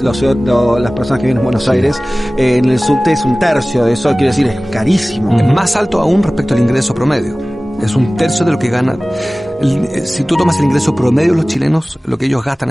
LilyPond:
<<
  \new Staff \with { instrumentName = "Grand piano" } { \time 9/8 \key des \major \tempo 4. = 48 << { r2 <aes'' des''' f''' bes'''>2~ <aes'' des''' f''' bes'''>8 | r1 r8 | r1 r8 | } \\ { r8 ees''4 des''4. aes''4. | ges''4. f''4. des''4. | r8 f''4 ees''4. bes''4. | } >> }
  \new Staff \with { instrumentName = "Grand piano" } { \clef bass \time 9/8 \key des \major des,16 aes16 des'16 aes16 f'16 aes16 bes'16 aes'16 bes'16 aes16 des'16 aes16 bes'16 aes16 f'16 aes16 des'16 aes16 | ges,16 aes16 des'16 aes16 f'16 aes16 bes'16 aes'16 bes'16 aes16 des'16 aes16 bes'16 aes16 f'16 aes16 des'16 aes16 | aes,16 ges16 c'16 ges16 f'16 ges16 bes'16 aes'16 bes'16 ges16 c'16 ges16 ges,16 aes16 ees'16 aes16 fes'16 aes16 | }
>>